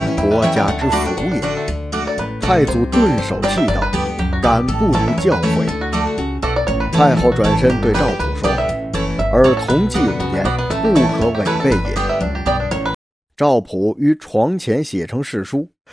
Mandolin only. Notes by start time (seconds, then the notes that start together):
0.43 A3 E4 C#5 G5
0.92 A3 F#4 D5 F#5
1.42 A3 F#4 D5 F#5
1.92 A3 F#4 D5 F#5
2.42 A3 F#4 D5 F#5
2.92 C4 G4 D5 G5
3.42 C4 G4 D5 G5
3.93 B3 G4 D5 A5
4.43 B3 G4 D5 A5
4.93 A3 E4 C#5 A5
5.43 A3 E4 C#5 A5
5.92 A3 F#4 D5 F#5
6.43 A3 F#4 D5 F#5
6.93 A3 E4 C#5 A5
7.44 A3 E4 C#5 A5
7.94 B3 G4 D5 G5
8.44 B3 G4 D5 G5
8.94 A3 E4 C#5 A5
9.44 A3 E4 C#5 A5
9.94 B3 F#4 D5 F#5
10.45 B3 F#4 D5 F#5
10.95 A3 E4 C#5 A5
11.45 A3 E4 C#5 A5
11.96 B3 G4 D5 G5
12.46 B3 G4 D5 G5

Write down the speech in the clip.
国家之福也。”太祖顿首气道：“敢不如教诲。”太后转身对赵普说：“尔同济五言，不可违背也。”赵普于床前写成誓书，